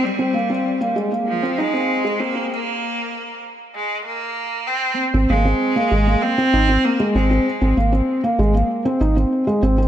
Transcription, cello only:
X:1
M:4/4
L:1/8
Q:1/4=97
K:Ab
V:1 name="Cello"
G,3 z F, A,2 B, | B,3 z A, B,2 C | z A,3 C2 B, A,- | A, z6 z |]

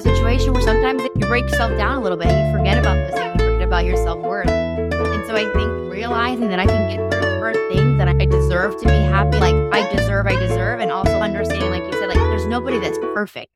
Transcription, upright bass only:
X:1
M:4/4
L:1/8
Q:"Swing" 1/4=109
K:Dlyd
V:1 name="Upright bass" clef=bass
=F,,,4 =C,,4 | D,,4 A,,,4 | E,,4 E,,4 | F,,4 C,,4 |
D,,4 A,,,4 | E,,4 E,,4 |]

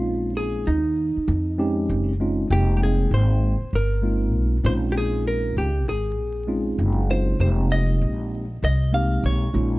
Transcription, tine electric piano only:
X:1
M:4/4
L:1/8
Q:"Swing 16ths" 1/4=98
K:Fm
V:1 name="Tine electric piano"
[A,CDEF]2 z3 [A,CDEG]2 [A,CDEF] | [A,B,CEg]3 z2 [A,B,CEF]2 [A,CDEF]- | [A,CDEF]2 z3 [A,CDEF]2 [A,CDEF] | [G,A,B,CEG]3 z2 [A,B,CEG]2 [A,B,DEF] |]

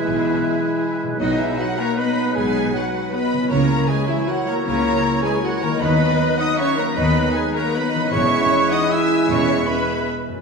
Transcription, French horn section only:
X:1
M:3/4
L:1/8
Q:1/4=154
K:B
V:1 name="French horn section"
E,4- E, z | D, E, F, A, B,2 | G,2 F,2 B,2 | A,2 G, E, F, A, |
A,3 G, F, A, | B,3 D C A, | B,2 G, A, B,2 | C3 D E2 |
C2 B,2 z2 |]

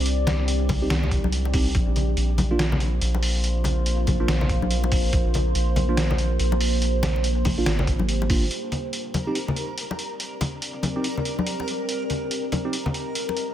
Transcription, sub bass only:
X:1
M:4/4
L:1/8
Q:"Swing 16ths" 1/4=142
K:Cm
V:1 name="Sub bass" clef=bass
C,,4 C,,4 | B,,,2 B,,,4 B,,,2- | B,,,4 B,,,4 | B,,,2 B,,,4 B,,,2- |
B,,,4 A,,,4 | z8 | z8 | z8 |]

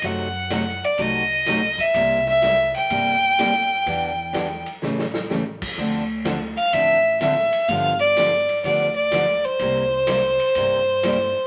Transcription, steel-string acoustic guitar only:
X:1
M:4/4
L:1/8
Q:"Swing" 1/4=126
K:Cmix
V:1 name="Steel-string acoustic guitar"
[C,^F,A,^D^F] z [C,F,A,DF] z [C,F,A,DF] z [C,F,A,DF] z | [C,G,B,EG] z [C,G,B,EG] z [C,G,B,EG] z [C,G,B,EG] z | [E,=B,DG] z [E,B,DG] z [^C,E,A,^CG] z [C,E,A,CG] z | [D,F,CDA] z [D,F,CDA] z [D,F,CDA] z [D,F,CDA] z |
[D,F,=B,DG] z [D,F,B,DG] z [D,F,B,DG] z [D,F,B,DG] z | [C,G,B,EG] z [C,G,B,EG] z [C,G,B,EG] z [C,G,B,EG] z |]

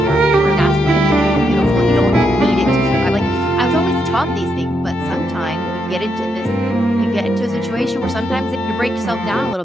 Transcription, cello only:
X:1
M:3/4
L:1/16
Q:1/4=114
K:Gdor
V:1 name="Cello"
B2 G2 F2 E2 D2 B,2 | [K:F] z C D2 E2 D2 C2 E2 | F8 z4 | z D, E,2 F,4 A,4 |
C2 B,2 A,2 G,2 E,2 C,2 | F,2 G,2 A,4 F,2 C,2 |]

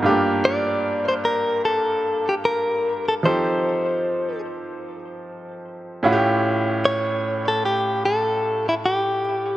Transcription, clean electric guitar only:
X:1
M:4/4
L:1/16
Q:"Swing 16ths" 1/4=75
K:Gm
V:1 name="Clean electric guitar"
z2 d3 c B2 A3 G B3 A | c6 z8 z2 | z2 ^c3 A G2 A3 =E G4 |]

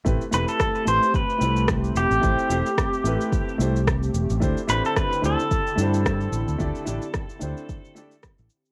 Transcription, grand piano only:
X:1
M:4/4
L:1/16
Q:"Swing 16ths" 1/4=110
K:Am
V:1 name="Grand piano"
[A,CEGB] z [A,CEGB]4 [A,CEGB] z3 [A,CEGB]6 | [A,CEGc]2 [A,CEGc] z3 [A,CEGB]4 [A,CEGc] z4 z | [A,DEGc] z [A,DEGc]4 [A,DEGc] z3 [A,DEGc]6 | [A,DEGd]2 [A,DEGd] z3 [A,DEGc]4 [A,DEGd] z4 z |]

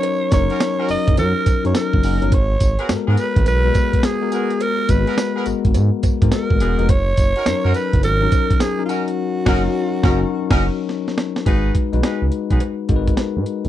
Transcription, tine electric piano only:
X:1
M:4/4
L:1/16
Q:"Swing 16ths" 1/4=105
K:G#m
V:1 name="Tine electric piano"
[F,CDA]2 [F,CDA]4 [F,CDA]4- [F,CDA] [F,CDA]4 [F,CDA] | z4 [G,B,F=A^A]4- [G,B,F=A^A] [G,B,FB]4 [G,B,FA]3- | [G,B,FA]2 [G,B,FB]4 [G,B,FA]4- [G,B,FA] [G,B,FA]4 [G,B,FA] | z4 [F,CDA]4- [F,CDA] [F,CDA]4 [F,CDA]3 |
z2 [F,CDA]2 z2 [F,CDAc']2 z8 | [G,DFB]3 [G,DFB]6- [G,DFB] [G,DFAB]6 |]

